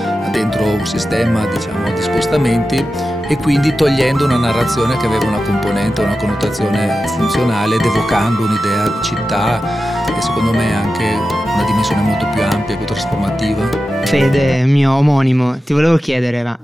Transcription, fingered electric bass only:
\new Staff \with { instrumentName = "Fingered electric bass" } { \clef bass \time 4/4 \key c \major \tempo 4 = 197 g,4. c,4 e,8 f,4~ | f,4. f,4. bes,,4~ | bes,,4. f,4 bes,,8 a,,4~ | a,,4. e,4. d,4~ |
d,4. g,,4. c,4~ | c,4. g,4. e,4 | e,8 r4 e,8 a,,8 a,,8 r4 | r4. a,,4. bes,,4~ |
bes,,4. ees,4 ees,8 f,4~ | f,4. c,4. d,4~ | d,4. g,,4 b,,8 c,4~ | c,4. g,4. f,4 | }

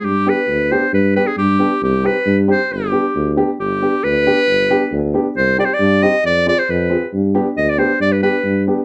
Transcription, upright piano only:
\new Staff \with { instrumentName = "Upright piano" } { \time 2/4 \tempo 4 = 136 r8 <b d' g'>16 r8. <b d' g'>16 r16 | r8 <b d' g'>16 r8. <b d' g'>16 r16 | r8 <c' ees' g'>16 r8. <c' ees' g'>16 r16 | r8 <b d' g'>16 r8. <b d' g'>16 r16 |
r8 <b d' g'>16 r8. <b d' g'>16 r16 | r8 <b d' g'>16 r8. <b d' g'>16 r16 | r8 <c' ees' g'>16 r8. <c' ees' g'>16 r16 | r8 <c' f' aes'>16 r8. <c' f' aes'>16 r16 |
r8 <b d' g'>16 r8. <b d' g'>16 r16 | r8 <b d' g'>16 r8. <b d' g'>16 r16 | }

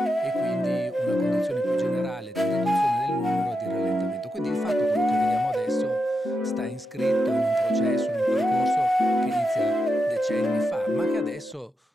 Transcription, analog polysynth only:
\new Staff \with { instrumentName = "Analog polysynth" } { \time 4/4 \key a \dorian \tempo 4 = 104 r8 <fis d' e' c''>8. r8 <fis d' e' c''>8 r8 <fis d' e' c''>8. r8 | <fis cis' e' ais'>8. r8 <fis cis' e' ais'>8 r8 <fis cis' e' ais'>8. r8 <a d' fis' b'>8~ | <a d' fis' b'>16 r16 <a d' fis' b'>8. r8 <a d' fis' b'>16 r8. <a c' g' b'>8. r8 | <a c' e' fis' b'>8. r8 <a c' e' fis' b'>8 r8 <a c' e' fis' a' b'>8. r8 <a c' e' fis' b'>8 |
r8 <a d' e' fis' c''>8. r8 <a d' e' fis' c''>8 r8 <a d' e' fis' c''>8. r8 | }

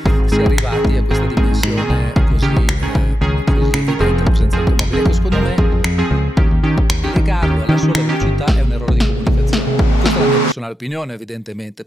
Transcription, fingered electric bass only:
\new Staff \with { instrumentName = "Fingered electric bass" } { \clef bass \time 4/4 \key aes \major \tempo 4 = 114 aes,,16 aes,,16 aes,8 aes,,8 aes,8 aes,,8 aes,16 aes,16 aes,8 c,8 | des,16 des,16 des8 des,8 des8 des,8 des16 des16 des8 f,,8~ | f,,16 f,,16 f,8 f,,8 f,8 f,,8 f,16 f,16 f,8 des,8 | ees,16 ees,16 ees8 ees,8 ees8 ees,8 ees16 ees16 ees8 g,,8 |
r1 | }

